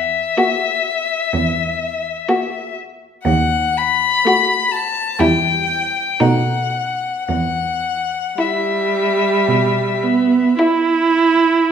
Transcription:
0.00 0.19 E2 soft
0.00 2.74 E5 soft
0.37 1.10 A#3 soft
0.37 1.10 F#4 soft
1.33 2.10 E2 soft
2.28 3.00 A#3 soft
2.28 3.00 F#4 soft
3.24 4.07 D#2 soft
3.24 3.79 F#5 medium
3.77 4.73 B5 medium
4.25 4.96 A3 soft
4.25 4.97 F#4 soft
4.72 5.21 A5 medium
5.19 6.00 E2 soft
5.19 5.95 G3 soft
5.19 5.96 E4 soft
5.19 6.23 G5 medium
6.20 7.08 B2 soft
6.20 7.02 A3 soft
6.20 7.02 D#4 soft
6.20 7.28 F#5 soft
7.28 8.18 E2 soft
7.28 8.41 F#5 medium
8.38 10.04 G3 soft
8.38 9.22 E4 soft
8.38 10.59 E5 soft
9.48 10.37 B2 soft
10.03 10.58 B3 soft
10.59 11.52 E4 soft
10.59 11.71 E4 soft

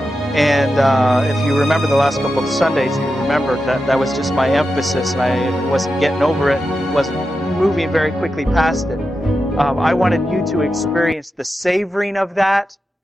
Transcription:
0.00 2.15 G#2 soft
0.00 4.25 G#3 medium
0.00 2.15 D#4 medium
0.00 2.15 D#5 soft
0.00 2.15 D#5 medium
0.00 0.26 F6 soft
0.04 4.21 G#3 soft
0.04 0.20 G#3 medium
0.04 2.15 B3 medium
0.04 2.15 B3 soft
0.04 2.11 D#4 soft
0.04 1.06 G#5 medium
0.31 0.47 B3 soft
0.57 0.73 G#4 soft
0.84 1.00 G#3 medium
0.84 2.37 D#5 soft
1.10 1.26 B3 soft
1.10 2.13 D#6 medium
1.36 1.52 B3 soft
1.63 1.78 G#3 medium
1.90 2.05 G#4 soft
2.14 4.21 C#2 soft
2.14 2.31 C#3 medium
2.14 6.32 C#4 soft
2.14 4.25 C#4 medium
2.14 4.25 F4 medium
2.14 4.25 F4 soft
2.14 4.21 C#5 soft
2.14 8.46 C#5 medium
2.14 3.69 C#5 soft
2.14 2.67 C#6 medium
2.42 2.58 F3 soft
2.68 2.84 C#4 medium
2.68 3.20 A#5 medium
2.95 3.10 C#3 medium
3.20 3.36 F3 medium
3.20 4.74 B3 soft
3.20 4.74 G#4 soft
3.20 3.73 G#5 medium
3.48 3.63 F3 soft
3.72 3.89 C#3 medium
3.72 4.25 F5 medium
4.00 4.15 C#4 soft
4.25 6.36 F#2 soft
4.25 8.46 F#3 medium
4.25 8.26 F#3 soft
4.25 4.42 F#3 medium
4.25 8.22 F#4 soft
4.25 8.46 F#4 medium
4.25 7.37 A#4 soft
4.25 7.41 A#4 medium
4.25 5.28 F#5 medium
4.52 4.68 A#3 soft
4.52 6.06 A#4 soft
4.78 4.94 F#4 medium
5.05 5.20 F#3 medium
5.30 5.47 A#3 soft
5.30 5.83 A#5 medium
5.57 5.72 A#3 soft
5.57 7.11 C#5 soft
5.82 5.99 F#3 medium
5.82 6.34 G#5 medium
6.09 6.25 F#4 soft
6.36 7.41 D#2 soft
6.36 6.52 D#3 medium
6.36 8.23 C#4 soft
6.36 7.41 F#5 medium
6.63 6.78 F#3 soft
6.89 7.04 C#4 soft
7.14 7.31 D#3 medium
7.14 8.42 D#5 soft
7.40 8.26 F#2 soft
7.40 8.45 G#3 soft
7.40 7.57 C#4 soft
7.40 8.26 G#4 soft
7.40 7.92 C#5 soft
7.68 7.83 C#4 soft
7.94 8.10 F#3 medium
8.21 8.36 G#4 soft
8.45 8.54 G#2 soft
8.45 11.12 D#3 medium
8.45 11.12 G#3 medium
8.45 8.63 G#3 medium
8.45 8.71 B3 soft
8.45 11.12 B3 medium
8.45 8.95 C#4 medium
8.45 11.12 G#4 medium
8.45 taiko soft
8.72 8.80 G#2 soft
8.72 8.89 B3 medium
8.72 8.81 G#4 soft
8.72 10.26 C#5 soft
8.98 9.06 G#2 soft
8.98 9.17 B3 medium
8.98 9.07 D#4 soft
8.98 9.15 G#4 soft
9.19 9.35 D#4 medium
9.24 9.33 G#2 medium
9.24 9.41 G#3 medium
9.24 9.49 B3 soft
9.24 taiko soft
9.35 9.52 C#4 medium
9.51 9.59 G#2 soft
9.51 10.04 B3 medium
9.51 9.60 G#4 soft
9.51 9.68 G#4 medium
9.77 9.85 G#2 soft
9.77 9.86 D#4 soft
9.77 9.94 G#4 soft
10.03 10.11 G#2 medium
10.03 10.20 G#3 medium
10.03 10.28 B3 soft
10.03 10.21 D#4 medium
10.23 10.40 E4 medium
10.30 10.38 G#2 soft
10.30 10.38 G#4 soft
10.30 10.47 G#4 soft
10.38 11.12 D#4 medium
10.56 10.64 G#2 soft
10.56 10.73 G#3 medium
10.56 10.81 B3 soft
10.56 11.12 D#4 soft
10.56 11.12 D#5 soft
10.83 10.91 G#2 soft
10.83 10.99 B3 soft
10.83 10.91 G#4 soft
11.09 11.12 G#2 soft
11.09 11.12 D#4 soft

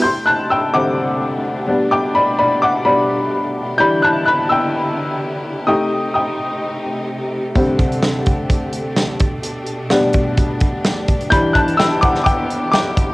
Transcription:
0.02 1.67 C3 medium
0.02 3.76 A3 soft
0.02 3.76 D4 medium
0.02 11.29 G4 medium
0.02 0.26 C6 medium
0.02 0.25 G6 medium
0.26 0.32 A5 medium
0.26 0.31 F#6 medium
0.50 0.73 G5 medium
0.50 0.75 E6 medium
0.73 1.41 D3 soft
0.73 1.41 G3 soft
0.73 1.41 C4 soft
0.73 1.88 F#5 medium
0.73 1.90 D6 medium
1.67 3.78 B2 medium
1.67 2.84 G3 soft
1.67 2.84 B3 soft
1.67 2.85 D4 soft
1.91 2.14 G5 medium
1.91 2.16 D6 medium
2.15 2.37 D5 soft
2.15 2.37 B5 medium
2.39 2.61 D5 medium
2.39 2.63 B5 medium
2.62 2.69 F#5 medium
2.62 2.67 D6 medium
2.85 3.07 G3 soft
2.85 3.07 B3 soft
2.85 3.07 D4 soft
2.85 3.30 D5 soft
2.85 3.29 B5 medium
3.78 5.67 D3 medium
3.78 4.11 E3 soft
3.78 4.11 G3 soft
3.78 5.67 B3 medium
3.78 4.12 D4 medium
3.78 5.67 E4 medium
3.78 4.02 B5 medium
3.78 4.01 G6 medium
4.02 4.26 A5 medium
4.02 4.24 F#6 medium
4.26 4.33 B5 medium
4.26 4.31 F#6 medium
4.49 5.65 G5 medium
4.49 5.71 E6 medium
5.67 6.34 C3 soft
5.67 9.17 C3 medium
5.67 6.35 A3 soft
5.67 11.28 A3 medium
5.67 6.35 D#4 soft
5.67 7.54 D#4 medium
5.67 6.12 G5 medium
5.67 6.13 D#6 medium
6.14 6.82 G5 soft
6.14 6.81 D#6 medium
7.55 9.16 D3 soft
7.55 9.17 G3 soft
7.55 9.17 C4 soft
7.55 13.13 D4 medium
7.55 kick medium
7.55 closed hi-hat medium
7.79 kick medium
7.79 closed hi-hat soft
7.92 closed hi-hat soft
8.02 snare medium
8.02 closed hi-hat medium
8.26 kick medium
8.26 closed hi-hat soft
8.50 kick medium
8.50 closed hi-hat medium
8.73 closed hi-hat medium
8.96 snare medium
8.96 closed hi-hat medium
9.19 11.29 B2 medium
9.19 kick medium
9.19 closed hi-hat medium
9.43 closed hi-hat medium
9.66 closed hi-hat soft
9.90 10.22 G3 soft
9.90 10.22 B3 soft
9.90 10.23 D4 soft
9.90 snare medium
9.90 closed hi-hat medium
10.13 kick medium
10.13 closed hi-hat medium
10.37 kick medium
10.37 closed hi-hat medium
10.60 kick medium
10.60 closed hi-hat medium
10.85 snare loud
10.85 closed hi-hat medium
11.08 kick medium
11.08 closed hi-hat medium
11.21 closed hi-hat soft
11.30 13.13 E3 medium
11.30 11.99 E3 soft
11.30 11.99 G3 soft
11.30 13.13 B3 medium
11.30 11.99 D4 soft
11.30 13.13 G4 medium
11.30 11.54 B5 medium
11.30 11.55 G6 medium
11.30 kick medium
11.30 closed hi-hat medium
11.53 11.77 A5 medium
11.53 11.79 F#6 medium
11.53 kick medium
11.53 closed hi-hat soft
11.68 closed hi-hat soft
11.77 12.01 G5 medium
11.77 12.02 E6 medium
11.77 snare medium
11.77 closed hi-hat medium
12.01 12.25 F#5 soft
12.01 12.23 D6 medium
12.01 kick medium
12.01 closed hi-hat soft
12.15 snare soft
12.24 12.70 G5 medium
12.24 12.69 D6 medium
12.24 kick medium
12.24 closed hi-hat medium
12.51 closed hi-hat medium
12.72 13.13 G5 medium
12.72 13.13 D6 medium
12.72 snare medium
12.72 closed hi-hat medium
12.97 kick medium
12.97 closed hi-hat medium

